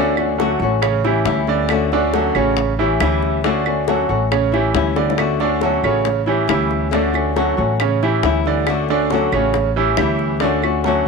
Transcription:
Already playing: D2 D3 A3 C#4 D4 F#4 D5
0.17 A3 C#4 F#4, high bongo, claves
0.38 D3 F#3 A3 C#4 F#4 A4, high bongo
0.60 A1 A3 C#4 F#4
0.82 C#3 C#4 C#5, muted nylon-string guitar stroke, high bongo, claves
1.04 E3 G3 C#4 E4 G4, high bongo
1.25 D2 E3 G3 C#4 E4, high bongo, low bongo
1.47 D3 D5, high bongo
1.69 D3 A3 C#4 F#4, high bongo, claves
1.92 D3 A3 C#4 D4 F#4 D5, high bongo
2.13 D3 F#3 A3 C#4 F#4 A4, high bongo
2.35 A1 C#3 A3 C#4 F#4 C#5, high bongo, claves
2.57 muted nylon-string guitar stroke, high bongo
2.79 E3 G3 C#4 E4 G4
3.00 D2 E3 G3 C#4 E4 G4, high bongo, low bongo, claves
3.22 high bongo
3.44 D3 A3 C#4 D4 F#4 D5, high bongo
3.66 A3 C#4 F#4, high bongo, claves
3.87 D3 F#3 A3 C#4 F#4 A4, high bongo
4.09 A1 A3 C#4 F#4
4.31 C#3 C#4 C#5, muted nylon-string guitar stroke, high bongo, claves
4.52 E3 G3 C#4 E4 G4, high bongo
4.74 D2 E3 G3 C#4 E4, high bongo, low bongo
4.96 D3 D5, high bongo
5.10 low bongo
5.18 D3 A3 C#4 F#4, high bongo, claves
5.40 D3 A3 C#4 D4 F#4 D5, high bongo
5.61 D3 F#3 A3 C#4 F#4 A4, high bongo
5.83 A1 C#3 A3 C#4 F#4 C#5, high bongo, claves
6.05 muted nylon-string guitar stroke, high bongo
6.26 E3 G3 C#4 E4 G4
6.48 D2 E3 G3 C#4 E4 G4, high bongo, low bongo, claves
6.71 high bongo
6.91 D3 A3 C#4 D4 F#4 D5, high bongo
7.13 A3 C#4 F#4, high bongo, claves
7.36 D3 F#3 A3 C#4 F#4 A4, high bongo
7.57 A1 A3 C#4 F#4
7.80 C#3 C#4 C#5, muted nylon-string guitar stroke, high bongo, claves
8.03 E3 G3 C#4 E4 G4, high bongo
8.23 D2 E3 G3 C#4 E4, high bongo, low bongo
8.46 D3 D5, high bongo
8.67 D3 A3 C#4 F#4, high bongo, claves
8.89 D3 A3 C#4 D4 F#4 D5, high bongo
9.10 D3 F#3 A3 C#4 F#4 A4, high bongo
9.32 A1 C#3 A3 C#4 F#4 C#5, high bongo, claves
9.54 muted nylon-string guitar stroke, high bongo
9.76 E3 G3 C#4 E4 G4
9.97 D2 E3 G3 C#4 E4 G4, high bongo, low bongo, claves
10.01 E4
10.19 high bongo
10.40 D3 A3 C#4 D4 F#4 D5, high bongo
10.62 A3 C#4 F#4, high bongo, claves
10.84 D3 F#3 A3 C#4 F#4 A4, high bongo

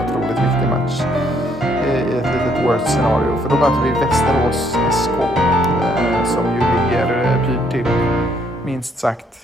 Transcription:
Already playing: F#4 F#5
0.06 E3 A#3 C#4
0.22 E4 E5
0.37 C2 C3 G4 G5
0.53 F4 F5
0.69 F3 A3 D#4
0.99 F1 F2 D#4 D#5
1.15 D4 D5
1.31 F3 A3 D#4
1.45 D#4 D#5
1.61 C2 C3 F4 F5
1.77 D#4 D#5
1.93 F3 A3 D#4
2.24 F1 F2 F4 F5
2.39 D#4 D#5
2.55 F3 A3 D#4 F4 F5
2.71 D#4 D#5
2.86 D2 D3 G4 G5
3.02 A4 A5
3.18 F3 A#3 F4
3.50 D2 D3 A#4 A#5
3.64 C5 C6
3.80 F3 A#3 F4
3.95 A#4 A#5
4.11 D#1 D#2 A4 A5
4.26 G4 G5
4.43 G3 A#3 D#4
4.73 A#1 A#2 A#4 A#5
4.90 A4 A5
5.06 G3 A#3 D#4
5.21 G4 G5
5.36 F1 F2 A#4 A#5
5.52 A4 A5
5.67 F3 A#3 D4
5.82 G4 G5
5.97 A#1 A#2 F4 F5
6.13 A4 A5
6.29 F3 A#3 D4
6.45 G4 G5
6.61 F1 F2 A4 A5
6.77 G4 G5
6.92 F3 C4 D#4 F4 F5
7.24 C2 C3 A4 A5
7.55 F3 C4 D#4
7.85 A#1 F2 F3 A#3 D4 F4 A#5

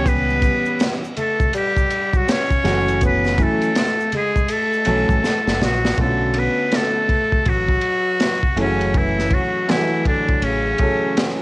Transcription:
Already playing: C#2 E3 G3 B3 C#4 G4
0.05 B3 B4, kick, ride, maracas
0.30 maracas
0.42 kick, ride, high conga, maracas
0.65 maracas
0.79 snare, hi-hat pedal, ride, maracas
1.04 maracas
1.17 A3 A4, ride, low conga, maracas
1.40 kick, maracas
1.53 G3 G4, ride, maracas
1.77 kick, maracas
1.90 ride, maracas
2.13 F#3 F#4, kick, high conga, maracas
2.28 C#4 C#5, snare, hi-hat pedal, ride, maracas
2.51 kick, maracas
2.64 F#1 E3 F#3 G#3 C#4 F#4, snare, ride, low conga, maracas
2.71 A3
2.88 ride, maracas
3.01 B3, kick, ride, maracas
3.06 B4
3.25 snare, maracas
3.38 E3 F#3 A3 C#4 E4, kick, ride, high conga, maracas
3.43 A4
3.62 ride, maracas
3.75 snare, hi-hat pedal, ride, maracas
4.00 maracas
4.12 G#3, ride, low conga, maracas
4.17 G#4
4.36 kick, maracas
4.48 A3 A4, ride, maracas
4.73 maracas
4.85 B1 E3 F#3 A3 C#4 A4, ride, maracas
5.09 A1, kick, high conga, maracas
5.24 snare, maracas
5.47 F#1, snare, maracas
5.61 A#1 F#3 F#4, snare, low conga, maracas
5.85 snare, maracas
5.97 B1 D3 A3 B3 C#4 F4 A4, kick, ride
6.05 F#4
6.34 B3, ride
6.39 B4
6.72 A3 A4, snare, hi-hat pedal, ride
7.09 kick, ride
7.32 kick
7.45 A1 F#3 F#4, kick, ride
7.68 kick
7.81 ride
8.20 snare, hi-hat pedal, ride
8.43 kick
8.56 F#1 E3 F#3 A3 C#4 E4, ride
8.60 C#3 C#4
8.64 F#4
8.81 ride
8.94 E3 E4, kick, ride
9.19 snare
9.31 F#3 F#4, kick, ride
9.68 E3 F#3 G3 E4 F#4 C#5, snare, hi-hat pedal, ride
9.75 A3
10.05 D3 D4, kick, ride
10.28 kick, ride
10.42 A1 C#3 C#4, ride
10.78 E3 F#3 A3 C#4 A4, kick, ride
11.17 snare, hi-hat pedal, ride

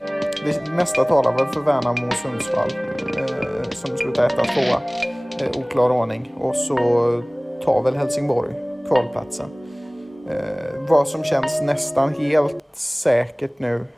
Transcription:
Already playing: D3 G3 A3 D4 G4 B4 D5
0.07 closed hi-hat
0.22 kick, closed hi-hat
0.36 closed hi-hat, claves
0.51 kick
0.59 E5
0.66 D#5, closed hi-hat
0.80 kick, closed hi-hat
0.95 F3, closed hi-hat, claves
1.09 kick
1.21 C#4 D#4, closed hi-hat
1.38 closed hi-hat, claves
1.53 kick, closed hi-hat
1.82 G#3, kick, closed hi-hat
1.89 C5
1.97 closed hi-hat, claves
2.11 A#4, kick, snare, closed hi-hat, cowbell
2.40 C5, kick, closed hi-hat, cabasa, claves
2.44 closed hi-hat
2.48 closed hi-hat
2.51 closed hi-hat
2.55 closed hi-hat
2.59 closed hi-hat
2.62 closed hi-hat
2.66 closed hi-hat
2.69 closed hi-hat
2.84 kick
2.88 kick
2.91 kick
2.95 kick, closed hi-hat, cabasa, claves
2.99 A#4, kick
3.02 kick
3.06 kick, claves
3.10 kick, closed hi-hat
3.13 kick
3.18 claves
3.28 A4, closed hi-hat
3.42 kick, claves
3.57 A#3 A#4
3.64 closed hi-hat
3.71 kick, closed hi-hat
3.77 D4 A5
3.86 closed hi-hat
4.01 claves
4.15 D5, kick, closed hi-hat
4.19 kick
4.22 kick
4.26 kick, closed hi-hat, cowbell, cabasa
4.30 kick
4.33 kick
4.37 kick, cowbell
4.41 F5, kick, snare, closed hi-hat, claves
4.44 kick, snare
4.49 snare, cowbell
4.55 snare
4.59 snare
4.62 snare
4.66 snare
4.70 kick, snare, closed hi-hat
4.88 closed hi-hat
4.90 closed hi-hat
4.93 closed hi-hat
4.95 closed hi-hat
4.98 closed hi-hat
5.00 closed hi-hat
5.02 C5, closed hi-hat, claves
5.32 closed hi-hat
5.39 closed hi-hat
5.46 kick
5.53 closed hi-hat
5.61 E3 B4, closed hi-hat, crash
5.71 C4
6.48 G4 D5
6.57 D5
6.77 C5, cowbell
7.06 B4
7.35 C5
7.94 G3 D5
8.23 C#5
8.30 B3
8.52 D5
8.88 F#4
8.96 A4, cowbell
10.27 D#3 C5
10.55 C#4
10.84 F4
10.90 G#4
11.14 D#5
11.43 cowbell
12.02 C#5

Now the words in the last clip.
det mesta talar väl för Värnamo och Sundsvall eh, som slutar etta, tvåa. Eh, oklar ordning. Och så tar väl Helsingborg kvalplatsen. Eh, vad som känns nästan helt säkert nu.